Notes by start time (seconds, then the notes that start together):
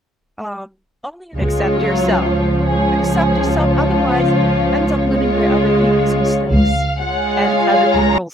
1.37 C#2 G#3 F4 C#5
1.81 F#3
2.24 F3
2.66 G#4 C#5
3.06 G#4
3.46 F4
5.13 G#3 F4 C#5
6.53 C#2 F5
7.00 G#3 F4 G#4 C#5 F#5
7.48 F5
7.93 C#2 A#5